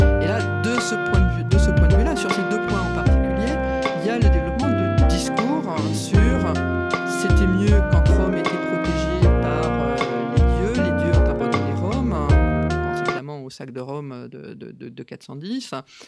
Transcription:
Already playing: D3 G3
0.00 G2 F3 G3 A#3 D4 F4 G4 A#4 D5 F5
0.38 F4, closed hi-hat
0.75 cross-stick, closed hi-hat
1.14 A#2, kick, closed hi-hat
1.52 D2 D4, kick, closed hi-hat
1.77 kick
1.90 G3 G4 A#4 D5 F5, kick, closed hi-hat
2.17 F4
2.29 cross-stick, closed hi-hat
2.68 A#1, cross-stick, open hi-hat
3.05 C2 C3 E3 A#3 C4 E4 A#4 D5 E5, kick, closed hi-hat
3.47 closed hi-hat
3.82 cross-stick, closed hi-hat
4.22 C2 C4, kick, closed hi-hat
4.59 G2 E4, closed hi-hat
4.98 C3 C4 A#4 D5, kick, closed hi-hat
5.02 G5
5.25 C4
5.37 cross-stick, closed hi-hat
5.76 G#2, cross-stick, open hi-hat
6.13 F2 D#3 F3 C4 D#4 F4 G4 G#4 D#5, kick, closed hi-hat
6.55 F4, closed hi-hat
6.90 cross-stick, closed hi-hat
7.29 G#2, kick, closed hi-hat
7.67 C2 D4, kick, closed hi-hat
7.93 kick
8.06 F3 C4, kick, closed hi-hat
8.10 G4 G#4 D#5
8.33 D#4
8.45 cross-stick, closed hi-hat
8.84 C2, cross-stick, open hi-hat
9.21 A#1 A#2 D3 A#3 G#4 C5 D5, kick, closed hi-hat
9.63 closed hi-hat
9.98 cross-stick, closed hi-hat
10.37 A#1 A#3, kick, closed hi-hat
10.75 F2 D4, closed hi-hat
11.13 A#2 A#3 G#4 C5, kick, closed hi-hat
11.18 D5
11.40 A#3
11.52 G2, cross-stick, closed hi-hat
11.91 D2, cross-stick, closed hi-hat
12.29 D#2 D#3 A#3 D#4 G4 C5 F5, kick, closed hi-hat
12.69 F4, closed hi-hat
13.05 cross-stick, closed hi-hat

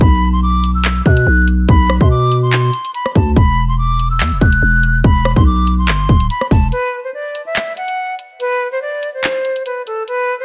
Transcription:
0.01 B1 B5, kick, closed hi-hat
0.33 C6
0.43 D6
0.64 closed hi-hat
0.75 E6
0.85 clap, closed hi-hat
1.06 B2 F#6, kick, closed hi-hat
1.17 closed hi-hat
1.27 B1
1.48 closed hi-hat
1.69 B1 B5, kick, closed hi-hat
1.90 cross-stick
2.01 B2 C6, kick
2.11 D6
2.32 closed hi-hat
2.43 C6
2.53 clap, closed hi-hat
2.73 closed hi-hat
2.85 closed hi-hat
2.94 B5, closed hi-hat
3.06 cross-stick
3.15 D2 A5, kick, closed hi-hat
3.36 E1 B5, kick, closed hi-hat
3.69 C6
3.78 D6
3.99 closed hi-hat
4.11 E6
4.20 E2, clap, closed hi-hat
4.31 E1
4.41 E1 F#6, kick, closed hi-hat
4.52 closed hi-hat
4.62 E1
4.83 closed hi-hat
5.04 E1 B5, kick, closed hi-hat
5.25 cross-stick
5.36 B1 C6, kick
5.46 D6
5.67 closed hi-hat
5.78 C6
5.88 G1, clap, closed hi-hat
6.09 D1, kick, closed hi-hat
6.20 closed hi-hat
6.30 B5, closed hi-hat
6.41 cross-stick
6.51 E1 A5, kick, open hi-hat
6.72 B4, closed hi-hat
7.04 C5
7.14 D5
7.35 closed hi-hat
7.46 E5
7.56 clap, closed hi-hat
7.77 F#5, closed hi-hat
7.88 closed hi-hat
8.19 closed hi-hat
8.40 B4, closed hi-hat
8.72 C5
8.82 D5
9.03 closed hi-hat
9.14 C5
9.24 clap, closed hi-hat
9.45 closed hi-hat
9.56 closed hi-hat
9.66 B4, closed hi-hat
9.87 A4, closed hi-hat
10.08 B4, closed hi-hat
10.40 C5

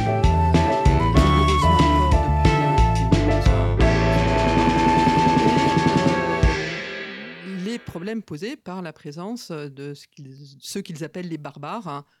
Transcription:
Already playing: A2 G5
0.06 G4 A4 C#5 E5
0.23 E2 A5, kick, closed hi-hat
0.54 E4 G4 C#5 E5 A5, snare, closed hi-hat
0.67 G4 A4 C#5 E5, snare
0.85 C#2 E2, kick, closed hi-hat
1.00 A1 B5
1.14 D2 D3 F4 A4 D5 E5 C#6, kick, snare, closed hi-hat
1.48 closed hi-hat
1.62 E2 F4 A4 D5 E5 B5
1.79 D2 D4 F4 A4 E5, snare, closed hi-hat
2.11 F4 A4 D5 E5 A5, kick, closed hi-hat
2.28 D2
2.45 D3 F4 A4 E5, kick, snare, closed hi-hat
2.60 F4 A4 D5 E5
2.78 A1, kick, closed hi-hat
2.95 closed hi-hat
3.11 G1 D4 F4 A4 E5, snare, closed hi-hat
3.28 F4 A4 D5 E5, snare
3.45 G#1 F2, kick, closed hi-hat
3.77 A1 E2 A3 E4 G4 A4 C#5 E5 A5, kick, crash
3.81 G4 C#5 E5
4.16 snare
4.26 snare
4.36 snare
4.47 snare
4.57 snare
4.67 snare
4.76 snare
4.87 snare
4.97 snare
5.07 snare
5.17 snare
5.26 snare
5.36 snare
5.46 snare
5.57 snare
5.66 snare
5.76 snare
5.86 snare
5.96 snare
6.06 snare
6.43 kick, crash

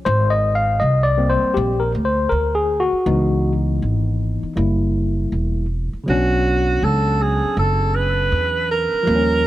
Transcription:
0.05 G#1 C5
0.30 D#5
0.55 F5
0.80 C2 D#5
1.03 D5
1.18 G3 A#3 C4
1.30 C5
1.42 muted upright bass stroke
1.54 A#1 G4
1.80 A#4
1.95 D2
2.05 C5
2.29 D2 A#4
2.55 G#4
2.80 F#4
2.92 muted upright bass stroke
3.06 C#2 E3 B3 D#4
3.82 G#1
4.43 muted upright bass stroke
4.56 F#1 G3 A#3 E4
5.32 E1
5.93 muted upright bass stroke
6.04 C#3 F#3 B3
6.08 B1 C#4 D4 F#4
6.82 C#2 A4
7.21 G#4
7.43 muted upright bass stroke
7.57 F#1 A4
7.95 B4
8.32 E2
8.71 A#4
8.93 muted upright bass stroke
9.03 F3 G3 A#3
9.07 D#2 C4
9.15 C#4

